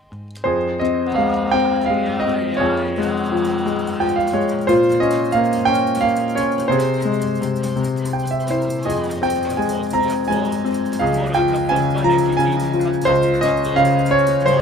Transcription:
0.44 F2 G#4 C5
0.80 C4 D#5
1.15 G#3 F5
1.51 C4 G5
1.86 F5
1.90 G#3
2.20 D#5
2.26 C4
2.57 G#4 C#5
2.61 F2
2.98 G#3
3.32 F3
3.66 G#3
4.00 F3 G5
4.16 F5
4.33 G#3 C#5
4.67 A#2 F4 C5
5.00 C#4 D#5
5.32 A#3 F5
5.65 C#4 G5
6.01 A#3 F5
6.35 C#4 C#5
6.68 C3 G#4 C5
7.05 G#3
7.41 C3
7.76 C3
8.13 G5
8.31 E5
8.50 E4 C5
8.85 F2 G#4 D#5
9.22 C4 G5
9.57 G#3 G#5
9.93 C4 A#5
10.28 G#3 G#5
10.65 C4
10.99 C#2 G#4 F5
11.35 F3 G5
11.69 C#3 G#5
12.04 F3 A#5
12.37 C#3 G#5
12.74 F3
13.05 C#2 F4 C5
13.41 C#4 D#5
13.76 C#3 F5
14.11 C#4 C#5
14.45 C#3 C5

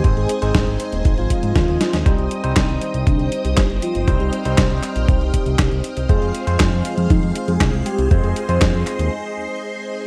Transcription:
Already playing: C5 D#5 G#5 D#6
0.04 G#1 G#3 C4 D#4 C5, kick, closed hi-hat
0.17 G#1 G#4, closed hi-hat
0.29 closed hi-hat
0.42 G#1 G#3 C4 D#4 G#4 C5, closed hi-hat
0.55 G#1, kick, snare, closed hi-hat
0.67 G#1, closed hi-hat
0.80 closed hi-hat
0.92 D#1, closed hi-hat
1.05 G#1, kick, closed hi-hat
1.18 G#1 F4, closed hi-hat
1.30 kick, closed hi-hat
1.43 G#2, closed hi-hat
1.56 D#2, kick, snare, closed hi-hat
1.68 D#2, closed hi-hat
1.81 snare, closed hi-hat
1.93 D#2, snare, closed hi-hat
2.06 C2 G3 C4 D#4 G4 C5 D#5 G5 D#6, kick, closed hi-hat
2.18 C2, closed hi-hat
2.31 closed hi-hat
2.44 C2 G3 C4 D#4 C5, closed hi-hat
2.56 C2 D#4, kick, snare, clap, closed hi-hat
2.69 C2, closed hi-hat
2.81 closed hi-hat
2.94 C2, closed hi-hat
3.07 C2 D4, kick, closed hi-hat
3.19 C2, closed hi-hat
3.32 closed hi-hat
3.45 C2 G4, closed hi-hat
3.57 G1, kick, snare, clap, closed hi-hat
3.70 G1, closed hi-hat
3.82 F4, closed hi-hat
3.95 G1, closed hi-hat
4.08 C2 G3 C4 D#4 C5 F6, kick, closed hi-hat
4.20 C2 G4, closed hi-hat
4.33 closed hi-hat
4.45 C2 G3 C4 D#4 G4 C5, closed hi-hat
4.58 C2, kick, snare, clap, closed hi-hat
4.70 C2, closed hi-hat
4.83 clap, closed hi-hat
4.96 A#1, closed hi-hat
5.08 C2, kick, closed hi-hat
5.21 C2 G4, closed hi-hat
5.34 kick, closed hi-hat
5.46 C2, closed hi-hat
5.59 C2, kick, snare, clap, closed hi-hat
5.71 C2, closed hi-hat
5.84 closed hi-hat
5.97 C2, closed hi-hat
6.09 F2 G#3 C4 F4 G#4 C5 F5 C6, kick, closed hi-hat
6.22 F2, closed hi-hat
6.35 closed hi-hat
6.47 F2 G#3 C4 F4 C5, closed hi-hat
6.60 F2 F4, kick, snare, clap, closed hi-hat
6.72 F2, closed hi-hat
6.85 closed hi-hat
6.97 F2, closed hi-hat
7.10 F2 D#4, kick, closed hi-hat
7.23 F2, closed hi-hat
7.35 closed hi-hat
7.48 F2 G#4, closed hi-hat
7.61 C2, kick, snare, clap, closed hi-hat
7.73 C2, closed hi-hat
7.86 G4, closed hi-hat
7.98 C2, closed hi-hat
8.11 F2 G#3 C4 F4 C5 D#5, kick, closed hi-hat
8.24 F2 G#4, closed hi-hat
8.36 closed hi-hat
8.49 F2 G#3 C4 F4 C5, closed hi-hat
8.61 F2, kick, snare, clap, closed hi-hat
8.74 F2, closed hi-hat
8.87 clap, closed hi-hat
8.99 D#2, closed hi-hat

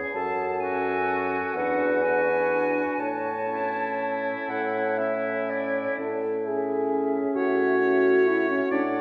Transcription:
Already playing: C#4 G#4
0.13 F#2 A4 A5
0.60 C#4 F#4 G#5
1.53 E2 D4 F#4 B4 F#5
2.00 D4 F#4 G#5
2.99 A2 C#5 A5
3.48 C#4 E4
4.49 A2 F#5
4.98 C#4 E4 E5
5.50 D5
5.99 A2 A4
6.45 C#4 G#4 E5
7.36 A2 F#4 C#5
7.80 C#4 E5
8.28 E4
8.51 C#4
8.70 A2 D4 D5 F#5

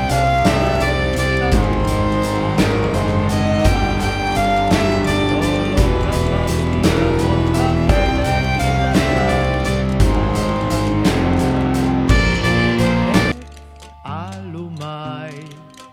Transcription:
Already playing: C3 G3 C4 G5
0.09 C2 F5, closed hi-hat
0.45 C2 G3 C4 E5, snare, closed hi-hat
0.50 C3
0.80 C2 C3 D5, closed hi-hat
1.16 C2 G3 D5, closed hi-hat
1.52 G#1 G#2 D#3 C5, kick, closed hi-hat
1.57 G#3
1.87 G#1 G#3, closed hi-hat
2.23 G#1 D#4, closed hi-hat
2.58 G#1 D#3 G#3 A#4, snare, closed hi-hat
2.63 G#2
2.94 F#1 D#3 C5, closed hi-hat
3.29 G#3 D#5, closed hi-hat
3.65 G1 G2 D3 G5, kick, closed hi-hat
3.70 G3
4.00 G1 G3 G5, closed hi-hat
4.35 G1 D4 F5, closed hi-hat
4.71 G1 D3 G3 E5, snare, closed hi-hat
4.76 G2
5.06 G1 D3 D5, closed hi-hat
5.40 G1 G3 D5, closed hi-hat
5.76 E1 E2 B2 E3 B4, kick, closed hi-hat
5.82 E3
6.12 E1 G3, closed hi-hat
6.47 E1 E4, closed hi-hat
6.83 E1 E2 B2 E3 G3 A#4, snare, closed hi-hat
7.19 E1 E3 B4, closed hi-hat
7.53 G3 E5, closed hi-hat
7.88 C2 C3 G3 G5, kick, closed hi-hat
7.93 C4
8.23 C2 G3 G5, closed hi-hat
8.59 C2 F5, closed hi-hat
8.93 C2 G3 C4 E5, snare, closed hi-hat
8.98 C3 G3
9.28 C2 C3 D5, closed hi-hat
9.65 C2 G3 D5, closed hi-hat
10.00 G#1 G#2 C5, kick, closed hi-hat
10.04 D#3 G#3
10.35 G#1 G#3, closed hi-hat
10.70 G#1 D#4, closed hi-hat
11.05 F1 F2, snare, closed hi-hat
11.09 C3 F3
11.39 C2 C3, closed hi-hat
11.74 D#3, closed hi-hat
12.08 A#1 A#2 D5, kick, crash
12.12 F3 A#3
12.42 A#1 A#2 F3 D5, closed hi-hat
12.47 F3 A#3
12.78 A#1 A#2 C5, closed hi-hat
12.82 A#2 F3 A#3
13.13 A#1 A#2 F3 D5, snare, closed hi-hat
13.18 F3 A#3

